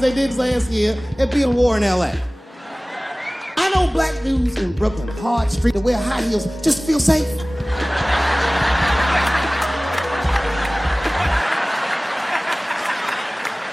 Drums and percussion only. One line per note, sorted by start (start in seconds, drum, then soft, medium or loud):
0.11 closed hi-hat medium
0.31 closed hi-hat medium
0.51 kick loud
0.51 closed hi-hat medium
0.92 closed hi-hat medium
1.12 kick medium
1.32 snare loud
1.32 closed hi-hat medium
1.52 kick loud
1.73 closed hi-hat medium
1.93 closed hi-hat medium
2.13 kick loud
2.13 snare medium
3.75 kick loud
3.75 closed hi-hat medium
4.16 closed hi-hat medium
4.36 kick medium
4.56 snare loud
4.56 closed hi-hat medium
4.77 kick loud
4.97 closed hi-hat medium
5.08 cross-stick medium
5.18 closed hi-hat medium
5.37 kick loud
5.37 closed hi-hat medium
5.58 kick loud
5.78 closed hi-hat medium
6.18 snare loud
6.18 closed hi-hat medium
6.59 closed hi-hat medium
6.70 cross-stick medium
6.80 closed hi-hat medium
6.99 kick loud
6.99 closed hi-hat medium
7.40 closed hi-hat medium
7.60 kick medium
7.81 snare loud
7.81 closed hi-hat medium
8.01 kick loud
8.21 closed hi-hat medium
8.32 cross-stick medium
8.42 closed hi-hat medium
8.62 kick loud
8.62 closed hi-hat medium
8.82 kick loud
8.93 cross-stick medium
9.02 closed hi-hat medium
9.43 snare loud
9.43 closed hi-hat medium
9.74 cross-stick loud
9.83 closed hi-hat medium
9.94 cross-stick medium
10.04 closed hi-hat medium
10.24 kick loud
10.24 closed hi-hat medium
10.65 closed hi-hat medium
10.85 kick medium
11.05 snare loud
11.05 closed hi-hat medium
11.25 kick loud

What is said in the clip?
they did last year, it'd be a war in LA. I know black dudes in Brooklyn, Hard Street, that wear high heels just feel safe.